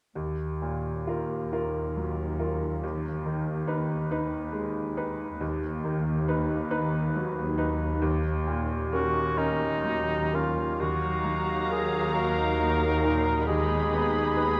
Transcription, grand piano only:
0, 0, Header, 1, 2, 480
1, 0, Start_track
1, 0, Key_signature, -6, "minor"
1, 0, Tempo, 902256
1, 86, Time_signature, 6, 3, 24, 8
1, 1045, Tempo, 863309
1, 4405, Tempo, 900901
1, 4885, Tempo, 950872
1, 5845, Tempo, 888889
1, 7889, End_track
2, 0, Start_track
2, 0, Title_t, "Grand piano"
2, 0, Program_c, 0, 0
2, 82, Note_on_c, 0, 39, 29
2, 176, Control_c, 0, 64, 127
2, 329, Note_on_c, 0, 46, 24
2, 571, Note_on_c, 0, 65, 22
2, 579, Note_on_c, 0, 70, 25
2, 714, Note_off_c, 0, 46, 0
2, 788, Note_off_c, 0, 65, 0
2, 792, Note_off_c, 0, 70, 0
2, 813, Note_on_c, 0, 65, 25
2, 813, Note_on_c, 0, 70, 30
2, 1026, Note_off_c, 0, 65, 0
2, 1026, Note_off_c, 0, 70, 0
2, 1047, Note_on_c, 0, 54, 23
2, 1283, Note_on_c, 0, 70, 27
2, 1285, Note_on_c, 0, 65, 24
2, 1431, Note_off_c, 0, 54, 0
2, 1501, Note_off_c, 0, 39, 0
2, 1501, Note_off_c, 0, 65, 0
2, 1501, Note_off_c, 0, 70, 0
2, 1528, Note_on_c, 0, 39, 31
2, 1534, Control_c, 0, 64, 0
2, 1638, Control_c, 0, 64, 127
2, 1764, Note_on_c, 0, 51, 26
2, 1995, Note_on_c, 0, 63, 27
2, 1999, Note_on_c, 0, 71, 29
2, 2139, Note_off_c, 0, 51, 0
2, 2210, Note_off_c, 0, 63, 0
2, 2212, Note_off_c, 0, 71, 0
2, 2239, Note_on_c, 0, 63, 33
2, 2241, Note_on_c, 0, 71, 32
2, 2454, Note_off_c, 0, 63, 0
2, 2456, Note_off_c, 0, 71, 0
2, 2470, Note_on_c, 0, 56, 28
2, 2717, Note_on_c, 0, 63, 29
2, 2718, Note_on_c, 0, 71, 31
2, 2862, Note_off_c, 0, 56, 0
2, 2939, Note_off_c, 0, 63, 0
2, 2939, Note_off_c, 0, 71, 0
2, 2941, Note_off_c, 0, 39, 0
2, 2958, Note_on_c, 0, 39, 37
2, 2970, Control_c, 0, 64, 0
2, 3069, Control_c, 0, 64, 127
2, 3203, Note_on_c, 0, 51, 32
2, 3446, Note_on_c, 0, 63, 32
2, 3448, Note_on_c, 0, 71, 34
2, 3585, Note_off_c, 0, 51, 0
2, 3661, Note_off_c, 0, 63, 0
2, 3662, Note_off_c, 0, 71, 0
2, 3681, Note_on_c, 0, 63, 36
2, 3684, Note_on_c, 0, 71, 40
2, 3898, Note_off_c, 0, 63, 0
2, 3900, Note_off_c, 0, 71, 0
2, 3933, Note_on_c, 0, 54, 33
2, 4166, Note_on_c, 0, 63, 33
2, 4171, Note_on_c, 0, 71, 35
2, 4314, Note_off_c, 0, 54, 0
2, 4383, Note_off_c, 0, 39, 0
2, 4387, Note_off_c, 0, 63, 0
2, 4389, Note_off_c, 0, 71, 0
2, 4410, Note_on_c, 0, 39, 43
2, 4416, Control_c, 0, 64, 0
2, 4509, Control_c, 0, 64, 127
2, 4653, Note_on_c, 0, 46, 35
2, 4892, Note_on_c, 0, 61, 31
2, 4895, Note_on_c, 0, 70, 31
2, 5029, Note_off_c, 0, 46, 0
2, 5101, Note_off_c, 0, 61, 0
2, 5103, Note_off_c, 0, 70, 0
2, 5120, Note_on_c, 0, 61, 33
2, 5120, Note_on_c, 0, 70, 35
2, 5339, Note_off_c, 0, 61, 0
2, 5339, Note_off_c, 0, 70, 0
2, 5357, Note_on_c, 0, 54, 27
2, 5602, Note_on_c, 0, 61, 25
2, 5603, Note_on_c, 0, 70, 26
2, 5752, Note_off_c, 0, 54, 0
2, 5823, Note_off_c, 0, 61, 0
2, 5823, Note_off_c, 0, 70, 0
2, 5827, Note_off_c, 0, 39, 0
2, 5838, Note_on_c, 0, 39, 33
2, 5855, Control_c, 0, 64, 0
2, 5933, Control_c, 0, 64, 127
2, 6079, Note_on_c, 0, 54, 26
2, 6330, Note_on_c, 0, 70, 27
2, 6470, Note_off_c, 0, 54, 0
2, 6566, Note_on_c, 0, 66, 33
2, 6712, Note_off_c, 0, 70, 0
2, 6802, Note_on_c, 0, 63, 27
2, 6947, Note_off_c, 0, 66, 0
2, 7044, Note_on_c, 0, 46, 25
2, 7187, Note_off_c, 0, 63, 0
2, 7260, Note_off_c, 0, 39, 0
2, 7286, Note_off_c, 0, 46, 0
2, 7292, Note_on_c, 0, 39, 33
2, 7297, Control_c, 0, 64, 0
2, 7386, Control_c, 0, 64, 127
2, 7530, Note_on_c, 0, 59, 28
2, 7767, Note_on_c, 0, 71, 30
2, 7889, Note_off_c, 0, 39, 0
2, 7889, Note_off_c, 0, 59, 0
2, 7889, Note_off_c, 0, 71, 0
2, 7889, End_track
0, 0, End_of_file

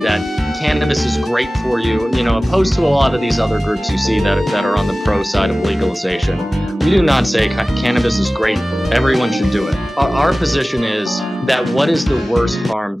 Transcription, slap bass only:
0, 0, Header, 1, 3, 480
1, 0, Start_track
1, 0, Tempo, 584226
1, 320, Time_signature, 4, 2, 24, 8
1, 10458, End_track
2, 0, Start_track
2, 0, Title_t, "Slap bass"
2, 0, Program_c, 0, 36
2, 73, Note_on_c, 0, 41, 84
2, 178, Note_off_c, 0, 41, 0
2, 314, Note_on_c, 0, 38, 96
2, 419, Note_off_c, 0, 38, 0
2, 550, Note_on_c, 0, 38, 79
2, 738, Note_off_c, 0, 38, 0
2, 805, Note_on_c, 0, 38, 63
2, 987, Note_off_c, 0, 38, 0
2, 1275, Note_on_c, 0, 33, 81
2, 1379, Note_off_c, 0, 33, 0
2, 1514, Note_on_c, 0, 38, 74
2, 1618, Note_off_c, 0, 38, 0
2, 1759, Note_on_c, 0, 33, 77
2, 1861, Note_off_c, 0, 33, 0
2, 1996, Note_on_c, 0, 34, 63
2, 2117, Note_off_c, 0, 34, 0
2, 2134, Note_on_c, 0, 33, 72
2, 2229, Note_off_c, 0, 33, 0
2, 2233, Note_on_c, 0, 31, 94
2, 2419, Note_off_c, 0, 31, 0
2, 2476, Note_on_c, 0, 31, 75
2, 2579, Note_off_c, 0, 31, 0
2, 2713, Note_on_c, 0, 31, 70
2, 3001, Note_off_c, 0, 31, 0
2, 3192, Note_on_c, 0, 36, 77
2, 3432, Note_on_c, 0, 31, 80
2, 3445, Note_off_c, 0, 36, 0
2, 3618, Note_off_c, 0, 31, 0
2, 3913, Note_on_c, 0, 31, 78
2, 4017, Note_off_c, 0, 31, 0
2, 4156, Note_on_c, 0, 38, 82
2, 4258, Note_off_c, 0, 38, 0
2, 4393, Note_on_c, 0, 38, 76
2, 4578, Note_off_c, 0, 38, 0
2, 4637, Note_on_c, 0, 38, 76
2, 4820, Note_off_c, 0, 38, 0
2, 5117, Note_on_c, 0, 31, 81
2, 5218, Note_off_c, 0, 31, 0
2, 5354, Note_on_c, 0, 31, 73
2, 5457, Note_off_c, 0, 31, 0
2, 5596, Note_on_c, 0, 38, 88
2, 5698, Note_off_c, 0, 38, 0
2, 5835, Note_on_c, 0, 35, 80
2, 5937, Note_off_c, 0, 35, 0
2, 6074, Note_on_c, 0, 36, 95
2, 6258, Note_off_c, 0, 36, 0
2, 6314, Note_on_c, 0, 36, 84
2, 6417, Note_off_c, 0, 36, 0
2, 6553, Note_on_c, 0, 36, 74
2, 6840, Note_off_c, 0, 36, 0
2, 7029, Note_on_c, 0, 41, 81
2, 7271, Note_on_c, 0, 36, 78
2, 7283, Note_off_c, 0, 41, 0
2, 7456, Note_off_c, 0, 36, 0
2, 7754, Note_on_c, 0, 36, 74
2, 7856, Note_off_c, 0, 36, 0
2, 7991, Note_on_c, 0, 34, 89
2, 8094, Note_off_c, 0, 34, 0
2, 8232, Note_on_c, 0, 34, 73
2, 8417, Note_off_c, 0, 34, 0
2, 8471, Note_on_c, 0, 34, 69
2, 8656, Note_off_c, 0, 34, 0
2, 9910, Note_on_c, 0, 39, 84
2, 10014, Note_off_c, 0, 39, 0
2, 10156, Note_on_c, 0, 34, 88
2, 10259, Note_off_c, 0, 34, 0
2, 10288, Note_on_c, 0, 48, 72
2, 10458, Note_off_c, 0, 48, 0
2, 10458, End_track
3, 0, Start_track
3, 0, Title_t, "Muted slap bass strokes"
3, 211, Note_on_c, 9, 29, 35
3, 293, Note_off_c, 9, 29, 0
3, 453, Note_on_c, 9, 29, 29
3, 535, Note_off_c, 9, 29, 0
3, 1179, Note_on_c, 9, 29, 35
3, 1261, Note_off_c, 9, 29, 0
3, 1651, Note_on_c, 9, 29, 32
3, 1733, Note_off_c, 9, 29, 0
3, 1885, Note_on_c, 9, 29, 33
3, 1967, Note_off_c, 9, 29, 0
3, 3088, Note_on_c, 9, 29, 31
3, 3170, Note_off_c, 9, 29, 0
3, 4050, Note_on_c, 9, 29, 34
3, 4132, Note_off_c, 9, 29, 0
3, 4290, Note_on_c, 9, 29, 31
3, 4372, Note_off_c, 9, 29, 0
3, 5017, Note_on_c, 9, 29, 35
3, 5099, Note_off_c, 9, 29, 0
3, 6926, Note_on_c, 9, 29, 35
3, 7008, Note_off_c, 9, 29, 0
3, 7885, Note_on_c, 9, 29, 30
3, 7967, Note_off_c, 9, 29, 0
3, 8846, Note_on_c, 9, 29, 32
3, 8928, Note_off_c, 9, 29, 0
3, 10051, Note_on_c, 9, 29, 32
3, 10134, Note_off_c, 9, 29, 0
3, 10458, End_track
0, 0, End_of_file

